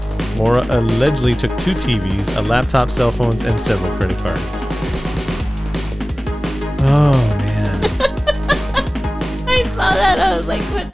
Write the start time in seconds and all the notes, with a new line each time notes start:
Already playing: G#1 D#3 G#3 D#4 G#4
0.02 closed hi-hat, ride
0.11 snare
0.20 snare, closed hi-hat, ride
0.28 snare
0.37 G#1, closed hi-hat, ride
0.46 snare
0.54 closed hi-hat, ride
0.63 snare
0.72 G#3 D#4 G#4, kick, closed hi-hat, ride
0.89 snare, closed hi-hat, ride
1.06 G#3 D#4 G#4, closed hi-hat, ride
1.24 G#1, kick, closed hi-hat, ride
1.32 snare
1.41 closed hi-hat, ride
1.50 G#3 D#4 G#4
1.58 snare, closed hi-hat, ride
1.67 snare
1.76 G#1 G#3 D#4 G#4, closed hi-hat, ride
1.84 snare
1.93 snare, closed hi-hat, ride
2.02 snare
2.10 kick, snare, closed hi-hat, ride
2.19 snare, ride
2.28 snare, closed hi-hat, ride
2.45 snare, closed hi-hat, ride
2.54 ride
2.62 G#1 F#4, kick, closed hi-hat, ride
2.80 closed hi-hat, ride
2.88 snare
2.97 snare, closed hi-hat, ride
3.06 snare
3.14 G#1, closed hi-hat, ride
3.23 snare
3.32 closed hi-hat, ride
3.40 snare
3.49 G#3 D#4 G#4, kick, snare, closed hi-hat, ride
3.58 snare, ride
3.66 snare, closed hi-hat, ride
3.75 snare, ride
3.84 G#3 D#4 G#4, closed hi-hat, ride
3.92 snare
4.01 G#1, kick, closed hi-hat, ride
4.10 snare
4.18 closed hi-hat, ride
4.27 G#3 D#4 G#4
4.36 snare, closed hi-hat, ride
4.44 snare
4.53 G#1 G#3 D#4 G#4, closed hi-hat, ride
4.62 snare
4.70 snare, closed hi-hat, ride
4.79 snare
4.82 snare
4.88 kick, closed hi-hat, ride
4.94 snare
4.96 snare
5.05 G#1, snare, closed hi-hat, ride
5.14 kick, snare
5.22 closed hi-hat, ride
5.28 snare, ride
5.40 G#1 D#3 G#3 D#4, kick, closed hi-hat, crash, ride
5.57 closed hi-hat, ride
5.66 snare
5.74 snare, closed hi-hat, ride
5.83 snare
5.92 G#1, closed hi-hat, ride
6.00 snare
6.09 kick, closed hi-hat, ride
6.18 snare
6.26 G#3 D#4 G#4, kick, closed hi-hat, ride
6.44 snare, closed hi-hat, ride
6.61 G#3 D#4 G#4, closed hi-hat, ride
6.78 G#1, kick, closed hi-hat, ride
6.87 snare
6.96 closed hi-hat, ride
7.05 G#3 D#4 G#4
7.13 snare, closed hi-hat, ride
7.22 snare
7.31 G#1 G#3 D#4 G#4, kick, closed hi-hat, ride
7.39 snare
7.48 snare, closed hi-hat, ride
7.57 snare
7.65 snare, closed hi-hat, ride
7.74 snare, ride
7.83 snare, closed hi-hat, ride
7.91 kick
8.00 snare, closed hi-hat, ride
8.09 ride
8.17 G#1, kick, closed hi-hat, ride
8.35 closed hi-hat, ride
8.43 snare
8.52 snare, closed hi-hat, ride
8.61 snare
8.69 G#1, closed hi-hat, ride
8.78 snare
8.87 kick, closed hi-hat, ride
8.95 snare
9.04 G#3 D#4 G#4, kick, closed hi-hat, ride
9.21 snare, closed hi-hat, ride
9.39 closed hi-hat, ride
9.56 G#1, kick, closed hi-hat, ride
9.65 snare
9.73 closed hi-hat, ride
9.82 G#3 D#4 G#4
9.91 snare, closed hi-hat, ride
9.99 snare
10.08 G#1 G#3 D#4 G#4, kick, closed hi-hat, ride
10.17 snare
10.25 snare, closed hi-hat, ride
10.34 snare
10.43 closed hi-hat, ride
10.51 G#3 D#4 G#4
10.60 snare, closed hi-hat, ride
10.69 kick
10.77 snare, closed hi-hat, ride
10.86 ride